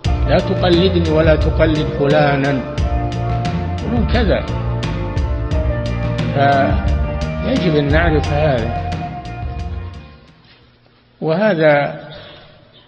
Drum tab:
HH |x-x-x-x-x-x-x-x-|x-x-x-x-x-x-x-x-|x-x-x-x-x-x-x-x-|x-x-x-x-x-x-x-x-|
SD |---oo-------o---|---oo-------o---|---oo-------o---|---oo-------o---|
BD |o------oo-------|o------oo-----o-|o------oo-----o-|-------oo-----o-|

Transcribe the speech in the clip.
لا تقلدني ولا تقلد فلانا. يقولون كذا. فيجب أن نعرف هذا. وهذا